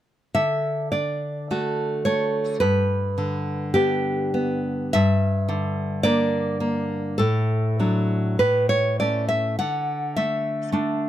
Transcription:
0.35 D3 E5
0.92 D4 D5
1.51 A3 F#4
2.05 A3 C#5
2.60 G2 B4
3.18 D3
3.74 B3 D4 G4
4.34 B3
4.93 G2 E5
5.49 D3
6.03 A#3 D4 D5
6.60 A#3
7.18 A2 A4
7.80 F#3 D4
8.39 A2 B4
8.69 C#5
9.00 A3 C#4 D5
9.29 E5
9.59 D3 F#5
10.16 A3 E5
10.72 A3 D4

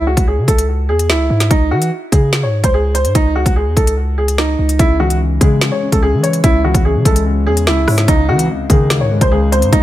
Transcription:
Already playing: C#2
0.07 F#4
0.17 C#2, kick, closed hi-hat
0.28 G#4
0.38 C#3
0.48 C#2 A4, kick, closed hi-hat
0.58 closed hi-hat
0.89 E2 G#4
0.99 closed hi-hat
1.09 C#2 E4, snare
1.30 G#2
1.40 snare, closed hi-hat
1.50 C#2 D#4, kick, closed hi-hat
1.71 E3 F#4
1.82 closed hi-hat
2.12 C#3 G#4, kick, closed hi-hat
2.33 snare, closed hi-hat
2.43 G#2 C#5
2.64 C#2 C5, kick, closed hi-hat
2.74 G#4
2.95 C5, closed hi-hat
3.05 G#2, closed hi-hat
3.15 C#2 D#4, kick, closed hi-hat
3.35 F#4
3.46 C#2, kick, closed hi-hat
3.56 G#4
3.66 E2
3.77 C#2 A4, kick, closed hi-hat
3.87 closed hi-hat
4.18 G#4
4.28 closed hi-hat
4.38 D#4, snare
4.59 C#2
4.69 closed hi-hat
4.79 C#2 C#3 E4, kick, closed hi-hat
5.00 E3 F#4
5.10 closed hi-hat
5.20 C#3
5.41 C#3 G#3 G#4, kick, closed hi-hat
5.61 C#3, snare, closed hi-hat
5.72 C#5
5.82 C#4
5.92 C#2 A4, kick, closed hi-hat
6.03 C#3 G#4
6.13 E3
6.23 C#5, closed hi-hat
6.33 closed hi-hat
6.44 C#2 C#3 E4, kick, closed hi-hat
6.64 E3 F#4
6.74 C#2, kick, closed hi-hat
6.85 C#3 G#4
6.95 C#3
7.05 C#2 G#3 A4, kick, closed hi-hat
7.16 closed hi-hat
7.26 C#3
7.46 E2 C#4 G#4
7.57 closed hi-hat
7.67 C#2 C#3 E4, snare
7.87 G#2 C#5, cross-stick, open hi-hat
7.98 snare, closed hi-hat
8.08 C#2 D#4, kick, closed hi-hat
8.29 E3 C4 F#4
8.39 closed hi-hat
8.49 C#2
8.70 C#3 D#3 G#4, kick, closed hi-hat
8.90 C#2, snare, closed hi-hat
9.01 G#2 C#5
9.11 G#3
9.21 C#2 C5, kick, closed hi-hat
9.31 C#2 G#4
9.52 C4 C5, closed hi-hat
9.62 G#2, closed hi-hat
9.73 C#2 D#4, kick, closed hi-hat

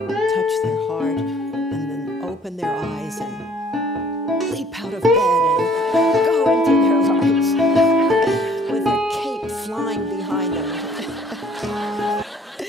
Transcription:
0.08 A2 A4
0.63 A2
1.00 C#4
1.17 A2
1.41 G4
1.53 C#4
1.71 A2
2.07 G4
2.28 E2
2.62 G#4
2.82 E2 G#3
3.20 G#4
3.40 E2
3.73 D4
3.95 E2
4.28 E4
4.40 F#4
4.51 A2
4.84 G4
5.02 A2 B4
5.39 E4
5.58 A2 A4
5.94 E4
6.13 A2 A4
6.46 E4
6.66 A2 C#4
7.03 G3
7.21 A2 C#4
7.59 E4
7.75 A2 E4
8.10 A4
8.27 G4
8.32 A2
8.69 C#4
8.86 E2 G#4
9.43 E2 G#3
9.78 D4
9.96 E2
10.31 D4
10.52 E2
11.08 E2
11.42 G#4
11.63 E2 G#3
11.99 G#4
12.19 E2

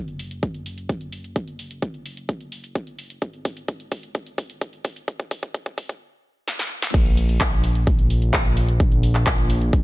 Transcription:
Already playing: F#1
0.08 closed hi-hat
0.19 open hi-hat
0.31 closed hi-hat
0.43 kick, closed hi-hat
0.54 closed hi-hat
0.66 open hi-hat
0.78 closed hi-hat
0.89 kick, closed hi-hat
1.01 closed hi-hat
1.13 open hi-hat
1.24 closed hi-hat
1.36 kick, closed hi-hat
1.48 closed hi-hat
1.59 open hi-hat
1.71 closed hi-hat
1.82 kick, closed hi-hat
1.94 closed hi-hat
2.06 open hi-hat
2.17 closed hi-hat
2.29 kick, closed hi-hat
2.41 closed hi-hat
2.52 open hi-hat
2.64 closed hi-hat
2.75 kick, closed hi-hat
2.87 closed hi-hat
2.99 open hi-hat
3.10 closed hi-hat
3.22 G#1, kick, closed hi-hat
3.33 closed hi-hat
3.45 kick, open hi-hat
3.57 closed hi-hat
3.68 kick, closed hi-hat
3.80 closed hi-hat
3.92 kick, open hi-hat
4.03 closed hi-hat
4.15 kick, closed hi-hat
4.27 closed hi-hat
4.38 kick, open hi-hat
4.50 closed hi-hat
4.61 kick, closed hi-hat
4.73 closed hi-hat
4.85 kick, open hi-hat
4.96 closed hi-hat
5.08 kick, closed hi-hat
5.19 kick, closed hi-hat
5.31 kick, open hi-hat
5.43 kick, closed hi-hat
5.54 kick, closed hi-hat
5.66 kick, closed hi-hat
5.78 kick, open hi-hat
5.89 kick, closed hi-hat
6.48 snare
6.59 snare
6.82 snare
6.94 A#1, kick, closed hi-hat, crash
7.06 closed hi-hat
7.17 open hi-hat
7.29 closed hi-hat
7.41 kick, clap, closed hi-hat
7.52 closed hi-hat
7.64 open hi-hat
7.75 closed hi-hat
7.87 kick, closed hi-hat
7.99 closed hi-hat
8.10 open hi-hat
8.22 closed hi-hat
8.34 kick, clap, closed hi-hat
8.45 closed hi-hat
8.57 open hi-hat
8.69 closed hi-hat
8.80 kick, closed hi-hat
8.92 closed hi-hat
9.03 open hi-hat
9.15 clap, closed hi-hat
9.27 kick, clap, closed hi-hat
9.38 closed hi-hat
9.50 open hi-hat
9.61 closed hi-hat
9.73 kick, closed hi-hat

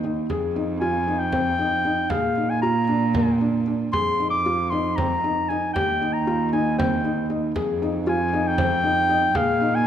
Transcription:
Already playing: D#2
0.04 D#4
0.30 F2 G#4, frame drum
0.56 D#4
0.81 F4 G#5, frame drum
1.08 D#4
1.19 G5
1.32 C4, frame drum
1.59 D#4
1.85 D#4
2.10 A#2 G#4 F5, frame drum
2.38 D#4
2.50 G#5
2.62 F4 A#5
2.89 D4, frame drum
3.14 A#3, frame drum
3.41 D4
3.67 D4
3.93 F2 G#4 C6, frame drum
4.20 D#4
4.30 D6
4.46 F4, frame drum
4.70 D#4 C6
4.96 C4 A#5, frame drum
5.24 D#4
5.49 D#4 G#5
5.74 D#2 G4 G5, frame drum
6.01 D#4
6.13 A#5
6.27 F4, frame drum
6.53 D#4 G#5
6.78 C4 G5, frame drum
7.04 D#4
7.30 D#4
7.56 F2 G#4, frame drum
7.82 D#4
8.07 F4 G#5, frame drum
8.34 D#4
8.47 G5
8.58 C4, frame drum
8.84 D#4
9.09 D#4
9.35 A#2 G#4 F5, frame drum
9.61 D#4
9.75 G#5

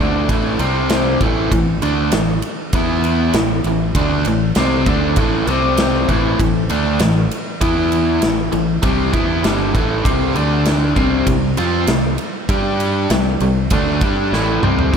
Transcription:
0.00 D2 D3 A3 D4
0.29 A1 A2 E3 A3, kick, ride
0.59 C2 C3 G3 C4, ride
0.90 snare, ride
1.21 A1 A2 E3 A3, kick, ride
1.51 A1 A2 E3, kick, ride
1.82 D2 D3 A3 D4, ride
2.12 A1 A2 E3, snare, ride
2.42 ride
2.73 E2 E3 B3 E4, kick, ride
3.04 ride
3.33 A1 A2 E3, snare, ride
3.64 A1 A2 E3, ride
3.95 D2 D3 A3 D4, kick, ride
4.25 A1 A2 E3, ride
4.55 C2 C3 G3 C4, snare, ride
4.86 D2 D3 A3 D4, kick, ride
5.16 A1 A2 E3 A3, kick, ride
5.47 C2 C3 G3 C4, ride
5.77 snare, ride
6.09 A1 A2 E3 A3, kick, ride
6.39 A1 A2 E3, kick, ride
6.70 D2 D3 A3 D4, ride
6.99 A1 A2 E3, snare, ride
7.31 ride
7.61 E2 E3 B3 E4, kick, ride
7.92 ride
8.22 A1 A2 E3, snare, ride
8.52 A1 A2 E3, ride
8.83 C2 C3 G3 C4, kick, ride
9.13 E2 E3 B3 E4, kick, ride
9.43 G1 G2 D3 G3, snare, ride
9.74 A1 A2 E3 A3, kick, ride
10.04 C2 C3 G3 C4, kick, ride
10.35 D2 D3 A3 D4, ride
10.66 snare, ride
10.96 C2 C3 G3 C4, kick, ride
11.27 C2 C3 G3, kick, ride
11.57 F2 F3 C4 F4, ride
11.87 C2 C3 G3, snare, ride
12.18 ride
12.49 G2 G3 D4 G4, kick, ride
12.80 ride
13.10 C2 C3 G3, snare, ride
13.40 C2 C3 G3, ride
13.70 D2 D3 A3 D4, kick, ride
14.01 G2 G3 D4 G4, kick, ride
14.32 A1 A2 E3 A3, snare
14.63 C2 C3 G3 C4, mid tom
14.79 floor tom
14.93 A1 A2 E3, kick

